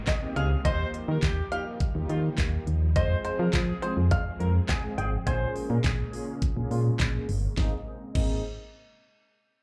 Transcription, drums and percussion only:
0.07 kick loud
0.07 snare medium
0.07 clap loud
0.07 closed hi-hat medium
0.36 closed hi-hat medium
0.65 kick loud
0.65 closed hi-hat medium
0.94 closed hi-hat medium
1.22 kick loud
1.22 snare medium
1.22 clap loud
1.22 closed hi-hat medium
1.52 closed hi-hat medium
1.80 kick loud
1.80 closed hi-hat medium
2.09 closed hi-hat medium
2.38 kick loud
2.38 snare medium
2.38 clap loud
2.38 closed hi-hat medium
2.67 closed hi-hat medium
2.96 kick loud
2.96 closed hi-hat medium
3.25 closed hi-hat medium
3.53 kick loud
3.53 snare medium
3.53 clap loud
3.53 closed hi-hat medium
3.82 closed hi-hat medium
4.11 kick loud
4.11 closed hi-hat medium
4.40 closed hi-hat medium
4.69 kick loud
4.69 snare medium
4.69 clap loud
4.69 closed hi-hat medium
4.98 closed hi-hat medium
5.27 kick loud
5.27 closed hi-hat medium
5.56 open hi-hat medium
5.84 kick loud
5.84 snare medium
5.84 clap loud
5.84 closed hi-hat medium
6.13 open hi-hat medium
6.42 kick loud
6.42 closed hi-hat medium
6.71 open hi-hat medium
6.99 kick loud
6.99 snare loud
6.99 clap loud
6.99 closed hi-hat medium
7.29 open hi-hat medium
7.57 kick loud
7.57 snare medium
8.15 kick loud
8.15 crash medium

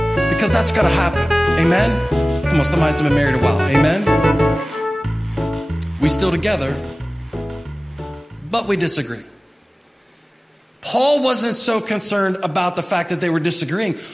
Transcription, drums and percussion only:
0.16 high conga medium
0.16 short guiro medium
0.32 short guiro medium
0.48 cowbell medium
0.48 high conga soft
0.48 low conga medium
0.48 long guiro medium
0.81 high conga medium
0.81 short guiro medium
0.98 short guiro medium
1.13 cowbell loud
1.13 high conga soft
1.13 long guiro medium
1.46 high conga medium
1.46 short guiro medium
1.62 short guiro medium
1.79 cowbell medium
1.79 high conga soft
1.79 low conga medium
1.79 long guiro medium
2.12 high conga medium
2.12 short guiro medium
2.28 short guiro medium
2.44 cowbell loud
2.44 long guiro medium
2.77 high conga medium
2.77 short guiro medium
2.93 short guiro medium
3.09 cowbell medium
3.09 high conga soft
3.09 low conga medium
3.09 long guiro medium
3.42 high conga medium
3.42 short guiro medium
3.58 short guiro medium
3.74 high conga loud
3.74 high timbale loud
3.74 long guiro medium
4.07 high conga medium
4.07 high timbale loud
4.07 long guiro loud
4.23 high conga loud
4.23 high timbale loud
4.23 long guiro loud
4.39 high conga loud
4.39 high timbale loud
4.39 long guiro loud
5.04 high conga soft
5.04 high timbale medium
5.04 long guiro medium
5.37 high conga medium
5.37 high timbale medium
5.37 short guiro medium
5.53 high timbale medium
5.53 short guiro medium
5.70 high timbale medium
5.70 long guiro medium
6.02 high conga medium
6.02 high timbale medium
6.02 short guiro medium
6.18 high timbale medium
6.18 short guiro medium
6.35 high conga soft
6.35 high timbale medium
6.35 long guiro medium
6.67 high conga medium
6.67 high timbale medium
6.67 short guiro medium
6.84 high timbale medium
6.84 short guiro medium
7.00 high conga soft
7.00 high timbale medium
7.00 long guiro medium
7.33 high conga medium
7.33 high timbale medium
7.33 low timbale medium
7.33 short guiro medium
7.50 high timbale medium
7.50 short guiro medium
7.65 high conga soft
7.65 high timbale medium
7.65 long guiro medium
7.98 high conga medium
7.98 high timbale medium
7.98 short guiro medium
8.14 high timbale medium
8.14 short guiro medium
8.30 high conga soft
8.30 high timbale medium
8.30 long guiro medium
8.62 high conga medium
8.62 high timbale medium
8.62 short guiro medium
8.79 high timbale medium
8.79 short guiro medium
8.95 high conga soft
8.95 high timbale medium
8.95 long guiro medium
9.28 high conga medium
9.28 high timbale medium
9.28 short guiro medium
9.44 high timbale medium
9.44 short guiro medium
9.61 high timbale medium
9.61 long guiro medium
9.77 low timbale medium
9.93 high conga medium
9.93 low timbale medium
9.93 short guiro medium
10.10 low timbale medium
10.10 short guiro medium

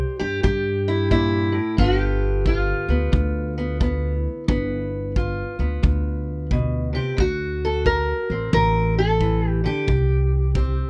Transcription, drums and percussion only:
0.44 kick medium
1.11 kick medium
1.78 kick medium
2.46 kick medium
3.13 kick medium
3.81 kick medium
4.49 kick medium
5.16 kick medium
5.84 kick medium
6.51 kick medium
7.18 kick medium
7.86 kick medium
8.53 kick medium
9.21 kick medium
9.88 kick medium
10.55 kick medium

